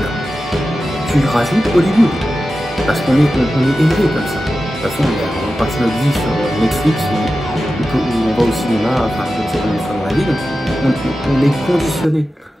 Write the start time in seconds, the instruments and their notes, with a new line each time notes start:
Already playing: overdriven electric guitar D3 F#3 A3 D4 A4, lead electric guitar F#5
0.11 overdriven electric guitar A3 D4 F#4
0.24 overdriven electric guitar A4, lead electric guitar D5, open hi-hat
0.40 overdriven electric guitar A3 D4 F#4
0.52 picked electric bass D2, overdriven electric guitar D3 A3 D4 F#4, kick, snare
0.80 picked electric bass D2, overdriven electric guitar D3 F#3 A3 D4, lead electric guitar E5, open hi-hat
0.84 overdriven electric guitar F#4
0.96 overdriven electric guitar A3 D4 F#4
1.09 picked electric bass G1, overdriven electric guitar G2 D3 G3 B3 D4 G4, lead electric guitar D5, kick
1.36 overdriven electric guitar G3 B3 D4 G4, open hi-hat
1.52 overdriven electric guitar G3 B3 D4 G4
1.65 overdriven electric guitar G2 D3 G3 B3 D4 G4, kick, snare
1.79 picked electric bass G1, overdriven electric guitar G3 B3 D4 G4
1.93 overdriven electric guitar G3 B3 D4 G4 A4, open hi-hat
2.06 overdriven electric guitar G3 B3 D4 G4
2.10 picked electric bass E1
2.21 overdriven electric guitar D4, lead electric guitar A4, kick
2.36 overdriven electric guitar G3 B3 D4 G4
2.49 overdriven electric guitar A4, lead electric guitar B4, open hi-hat
2.64 overdriven electric guitar G3 B3 D4 G4
2.78 picked electric bass G1, overdriven electric guitar G2 D3 G3 B3 D4 G4, lead electric guitar D5, kick, snare
3.06 picked electric bass G1, overdriven electric guitar G3 B3 D4 G4, open hi-hat
3.21 overdriven electric guitar G3 B3 D4 G4
3.34 picked electric bass A1, overdriven electric guitar A2 E3 C4 E4 A4, lead electric guitar E5, kick
3.62 overdriven electric guitar E3 A3 C4 E4 A4, lead electric guitar F#5, open hi-hat
3.78 overdriven electric guitar C4 E4 A4
3.90 overdriven electric guitar A2 E3 A3 C4 E4, kick, snare
3.94 overdriven electric guitar A4
4.06 picked electric bass A1, overdriven electric guitar C4 E4 A4
4.18 overdriven electric guitar E3 C4 E4 G4 A4, open hi-hat
4.32 picked electric bass G1, overdriven electric guitar C4 E4 A4
4.47 overdriven electric guitar C4, lead electric guitar E5, kick
4.61 overdriven electric guitar C4 E4 A4
4.75 overdriven electric guitar G4, open hi-hat
4.89 overdriven electric guitar C4 E4 A4
5.03 picked electric bass A1, overdriven electric guitar A2 E3 C4 E4 A4, lead electric guitar C5, kick, snare
5.31 picked electric bass E2, overdriven electric guitar E3 C4 E4 A4, open hi-hat
5.44 overdriven electric guitar C4 E4 A4
5.58 picked electric bass D2, overdriven electric guitar D3 A3 D4 F#4 A4, lead electric guitar B4, kick
5.87 overdriven electric guitar D3 D4 F#4 A4, open hi-hat
6.02 overdriven electric guitar D4 F#4 A4
6.15 overdriven electric guitar D3 A3 D4 F#4 A4, lead electric guitar A4, kick, snare
6.29 picked electric bass D2, overdriven electric guitar D4 F#4 A4
6.42 overdriven electric guitar D3 D4 F#4 A4, lead electric guitar D5, open hi-hat
6.57 picked electric bass C2, overdriven electric guitar D4 F#4 A4
6.71 overdriven electric guitar D4, kick, high tom
6.85 overdriven electric guitar D4 F#4 A4, snare
6.99 overdriven electric guitar F#4, mid tom
7.13 overdriven electric guitar D4 F#4 A4, snare
7.27 picked electric bass D2, overdriven electric guitar D3 D4 F#4 A4, kick, mid tom
7.41 picked electric bass C2, mid tom
7.54 picked electric bass D2, overdriven electric guitar D3 A3 D4 F#4 A4, snare
7.69 overdriven electric guitar D4 F#4 A4, floor tom
7.73 picked electric bass E2
7.82 overdriven electric guitar E2 B2 E3 G3 B3 E4, picked electric bass E2, kick
7.87 lead electric guitar D5
8.11 closed hi-hat
8.28 lead electric guitar B4
8.40 picked electric bass B1, kick, snare
8.67 overdriven electric guitar E2 B2 E3 G3 B3 E4, lead electric guitar B4, closed hi-hat
8.97 picked electric bass E2, lead electric guitar B4, kick
9.25 lead electric guitar E5, closed hi-hat
9.40 picked electric bass E2
9.54 kick, snare
9.82 closed hi-hat
9.98 picked electric bass G2
10.10 picked electric bass C2, overdriven electric guitar C3 E3 G3 C4 E4, lead electric guitar G5, kick
10.38 picked electric bass C3, closed hi-hat
10.67 kick, snare
10.95 picked electric bass B1, overdriven electric guitar C3 E3 G3 C4 E4, lead electric guitar E5, closed hi-hat
11.24 lead electric guitar C5, kick
11.40 picked electric bass C3
11.52 lead electric guitar B4, closed hi-hat
11.80 kick, snare
11.97 picked electric bass A#1